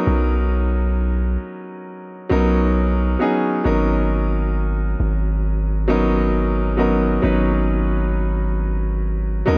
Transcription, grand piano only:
0.00 1.05 F#3 medium
0.00 1.06 B3 medium
0.00 1.06 C#4 medium
0.00 1.09 D#4 medium
0.00 1.07 A#4 loud
2.29 2.91 F#3 medium
2.29 2.92 B3 medium
2.29 2.92 C#4 medium
2.29 2.92 D#4 medium
2.29 2.93 A#4 loud
3.19 3.51 F#3 medium
3.19 3.51 B3 medium
3.19 3.51 C#4 medium
3.19 3.52 D#4 medium
3.19 3.52 G#4 medium
3.64 4.86 F#3 medium
3.64 4.86 B3 medium
3.64 4.86 C#4 medium
3.64 4.87 D#4 medium
3.64 4.87 A#4 loud
5.88 6.50 F#3 medium
5.88 6.50 B3 medium
5.88 6.50 C#4 medium
5.88 6.51 D#4 medium
5.88 6.51 A#4 medium
6.77 7.09 F#3 medium
6.77 7.09 B3 medium
6.77 7.10 C#4 medium
6.77 7.10 D#4 medium
6.77 7.10 A#4 medium
7.22 8.44 F#3 medium
7.22 8.44 B3 medium
7.22 8.45 C#4 medium
7.22 8.45 D#4 medium
7.22 8.45 B4 medium
9.46 9.57 F#3 medium
9.46 9.57 B3 medium
9.46 9.57 C#4 medium
9.46 9.57 D#4 medium
9.46 9.57 A#4 loud
9.46 9.57 D#5 medium

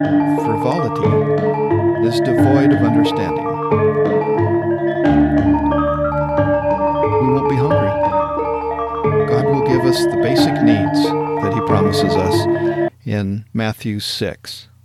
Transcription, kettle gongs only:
0.00 0.33 D3 soft
0.00 1.67 D4 medium
0.38 0.46 D#4 soft
1.04 3.00 D3 medium
1.72 1.80 D#4 soft
2.37 4.33 D4 medium
3.05 3.13 D#4 soft
3.71 5.67 D3 soft
4.36 4.44 D#4 soft
5.03 7.00 D4 medium
5.09 9.02 D2 medium
5.70 5.78 D#4 soft
7.03 7.11 D#4 soft
7.71 9.67 D5 medium
8.37 8.45 D#4 soft
9.05 11.00 D3 soft
9.72 9.80 D#4 soft
10.38 12.29 D4 medium
11.04 11.12 D#4 soft
11.68 12.88 D3 medium
12.33 12.41 D#4 soft

